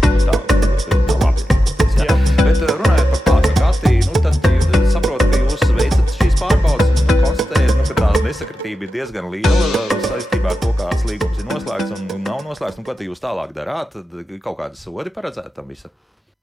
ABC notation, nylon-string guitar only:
X:1
M:4/4
L:1/16
Q:"Swing 16ths" 1/4=102
K:G
V:1 name="Nylon-string guitar"
z2 B d d z B A G z G z A z B z | z2 B c c z B A F z F z A z B z | z2 B d d z B A G z G z A z B z | z2 B c c z B A z8 |
z2 B d d z B A G z G z A z B z | z2 B c c z B A F z F z A z B z |]